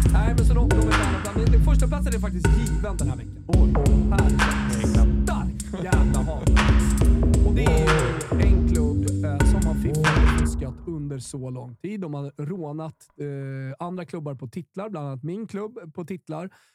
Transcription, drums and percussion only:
0.02 kick loud
0.02 closed hi-hat medium
0.09 closed hi-hat medium
0.38 kick medium
0.38 closed hi-hat medium
0.71 kick loud
0.71 cross-stick loud
0.71 closed hi-hat medium
0.82 closed hi-hat medium
0.92 clap loud
0.92 closed hi-hat soft
1.03 closed hi-hat medium
1.25 closed hi-hat medium
1.47 kick loud
1.79 closed hi-hat medium
2.12 closed hi-hat medium
2.45 kick loud
2.45 cross-stick loud
2.45 closed hi-hat medium
2.66 closed hi-hat medium
2.99 closed hi-hat medium
3.53 kick loud
3.53 closed hi-hat soft
3.86 kick medium
3.86 closed hi-hat medium
4.19 kick loud
4.19 cross-stick loud
4.19 closed hi-hat medium
4.29 closed hi-hat medium
4.40 clap loud
4.40 closed hi-hat soft
4.51 closed hi-hat medium
4.73 closed hi-hat medium
4.95 kick loud
5.27 closed hi-hat medium
5.60 closed hi-hat medium
5.92 kick loud
5.92 cross-stick loud
5.92 closed hi-hat medium
6.14 closed hi-hat medium
6.47 kick loud
6.47 closed hi-hat medium
6.58 clap loud
6.69 kick medium
6.79 open hi-hat medium
6.90 closed hi-hat medium
6.98 kick loud
6.98 closed hi-hat medium
7.05 closed hi-hat medium
7.34 kick medium
7.34 closed hi-hat medium
7.66 kick loud
7.66 cross-stick loud
7.66 closed hi-hat medium
7.77 closed hi-hat medium
7.88 clap loud
7.88 closed hi-hat soft
7.99 closed hi-hat medium
8.21 closed hi-hat medium
8.43 kick loud
8.75 closed hi-hat medium
9.08 closed hi-hat medium
9.40 kick loud
9.40 cross-stick loud
9.40 closed hi-hat medium
9.62 closed hi-hat medium
9.95 closed hi-hat medium
10.06 clap loud
10.16 kick loud
10.27 clap medium
10.38 closed hi-hat medium
10.49 closed hi-hat medium
10.82 closed hi-hat medium
11.14 closed hi-hat medium
11.25 closed hi-hat medium
11.36 closed hi-hat medium
11.69 closed hi-hat medium
12.23 closed hi-hat medium
12.56 closed hi-hat medium
12.88 closed hi-hat medium
13.10 closed hi-hat medium
13.42 closed hi-hat medium
13.86 closed hi-hat medium
13.97 closed hi-hat medium
14.29 closed hi-hat medium

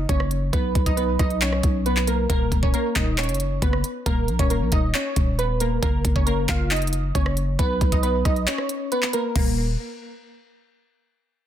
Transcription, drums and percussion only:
0.09 kick loud
0.09 closed hi-hat medium
0.20 cross-stick medium
0.31 closed hi-hat medium
0.53 kick loud
0.53 closed hi-hat medium
0.75 kick medium
0.75 closed hi-hat soft
0.86 kick loud
0.86 closed hi-hat medium
0.97 closed hi-hat medium
1.19 kick medium
1.19 cross-stick medium
1.19 closed hi-hat medium
1.30 closed hi-hat soft
1.41 clap loud
1.41 closed hi-hat medium
1.53 cross-stick medium
1.63 kick medium
1.63 closed hi-hat medium
1.86 closed hi-hat medium
1.97 clap medium
2.07 closed hi-hat medium
2.30 kick loud
2.30 closed hi-hat medium
2.52 kick medium
2.52 closed hi-hat medium
2.63 kick loud
2.74 closed hi-hat medium
2.95 kick medium
2.95 clap loud
2.95 closed hi-hat medium
3.18 clap loud
3.18 closed hi-hat medium
3.23 closed hi-hat medium
3.29 closed hi-hat medium
3.34 closed hi-hat medium
3.40 closed hi-hat medium
3.62 kick loud
3.62 closed hi-hat medium
3.73 cross-stick medium
3.84 closed hi-hat medium
4.06 kick loud
4.06 closed hi-hat medium
4.28 closed hi-hat medium
4.39 kick loud
4.39 closed hi-hat medium
4.50 closed hi-hat medium
4.72 kick medium
4.72 closed hi-hat medium
4.94 clap loud
4.94 closed hi-hat medium
5.16 kick medium
5.16 closed hi-hat medium
5.39 closed hi-hat medium
5.60 closed hi-hat medium
5.83 kick loud
5.83 closed hi-hat medium
6.05 kick medium
6.05 closed hi-hat medium
6.16 kick loud
6.27 closed hi-hat medium
6.48 kick medium
6.48 clap loud
6.48 closed hi-hat medium
6.71 clap loud
6.71 closed hi-hat medium
6.76 closed hi-hat medium
6.82 closed hi-hat medium
6.87 closed hi-hat medium
6.93 closed hi-hat medium
7.15 kick loud
7.15 closed hi-hat medium
7.26 cross-stick medium
7.37 closed hi-hat medium
7.59 kick loud
7.59 closed hi-hat medium
7.81 kick medium
7.81 closed hi-hat soft
7.92 kick loud
7.92 closed hi-hat medium
8.03 closed hi-hat medium
8.25 kick medium
8.25 cross-stick medium
8.25 closed hi-hat medium
8.36 closed hi-hat soft
8.47 clap loud
8.47 closed hi-hat medium
8.58 cross-stick loud
8.69 closed hi-hat medium
8.92 closed hi-hat medium
9.02 clap medium
9.13 closed hi-hat medium
9.36 kick loud
9.36 crash medium

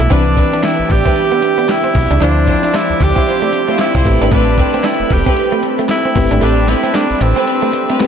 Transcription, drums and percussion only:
0.01 closed hi-hat soft
0.11 kick loud
0.11 closed hi-hat medium
0.37 kick loud
0.37 closed hi-hat medium
0.54 closed hi-hat medium
0.63 snare loud
0.63 clap medium
0.63 closed hi-hat medium
0.90 kick loud
0.90 open hi-hat medium
1.06 kick loud
1.06 closed hi-hat medium
1.16 closed hi-hat medium
1.42 closed hi-hat medium
1.59 closed hi-hat medium
1.69 snare loud
1.69 clap medium
1.69 closed hi-hat medium
1.95 kick medium
1.95 open hi-hat medium
2.11 closed hi-hat medium
2.22 closed hi-hat medium
2.48 kick loud
2.48 closed hi-hat medium
2.64 closed hi-hat medium
2.74 snare loud
2.74 clap medium
2.74 closed hi-hat medium
3.01 kick loud
3.01 open hi-hat medium
3.16 kick medium
3.16 closed hi-hat medium
3.27 closed hi-hat medium
3.53 closed hi-hat medium
3.69 closed hi-hat soft
3.79 snare loud
3.79 clap medium
3.79 closed hi-hat medium
3.95 kick medium
4.05 kick medium
4.05 open hi-hat loud
4.22 closed hi-hat soft
4.31 kick loud
4.31 closed hi-hat medium
4.58 kick loud
4.58 closed hi-hat medium
4.74 closed hi-hat medium
4.84 snare loud
4.84 clap medium
4.84 closed hi-hat medium
5.10 kick loud
5.10 open hi-hat medium
5.26 kick medium
5.26 closed hi-hat medium
5.37 closed hi-hat medium
5.63 closed hi-hat medium
5.79 closed hi-hat medium
5.89 snare loud
5.89 clap medium
5.89 closed hi-hat medium
6.15 kick medium
6.15 open hi-hat medium
6.32 closed hi-hat soft
6.42 closed hi-hat medium
6.68 snare medium
6.68 closed hi-hat medium
6.85 closed hi-hat medium
6.94 snare loud
6.94 clap loud
6.94 closed hi-hat medium
7.21 closed hi-hat medium
7.37 closed hi-hat medium
7.47 closed hi-hat medium
7.73 closed hi-hat medium
7.90 closed hi-hat medium
8.00 snare loud
8.00 clap medium
8.00 closed hi-hat medium

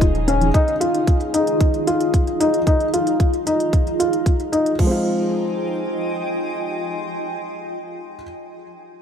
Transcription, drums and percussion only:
0.01 kick loud
0.01 closed hi-hat soft
0.15 closed hi-hat soft
0.28 closed hi-hat medium
0.41 closed hi-hat soft
0.54 kick loud
0.54 closed hi-hat soft
0.68 closed hi-hat soft
0.81 closed hi-hat medium
0.95 closed hi-hat soft
1.07 kick loud
1.07 closed hi-hat soft
1.21 closed hi-hat soft
1.34 closed hi-hat medium
1.47 closed hi-hat soft
1.60 kick loud
1.60 closed hi-hat soft
1.74 closed hi-hat soft
1.87 closed hi-hat medium
2.01 closed hi-hat soft
2.14 kick medium
2.14 closed hi-hat soft
2.27 closed hi-hat soft
2.41 closed hi-hat medium
2.54 closed hi-hat soft
2.67 kick medium
2.67 closed hi-hat soft
2.80 closed hi-hat soft
2.94 closed hi-hat medium
3.07 closed hi-hat soft
3.20 kick medium
3.20 closed hi-hat soft
3.33 closed hi-hat soft
3.47 closed hi-hat medium
3.60 closed hi-hat soft
3.73 kick loud
3.73 closed hi-hat soft
3.87 closed hi-hat soft
4.00 closed hi-hat medium
4.13 closed hi-hat soft
4.26 kick medium
4.26 closed hi-hat soft
4.40 closed hi-hat soft
4.53 closed hi-hat medium
4.66 closed hi-hat soft
4.79 kick medium
4.79 crash medium

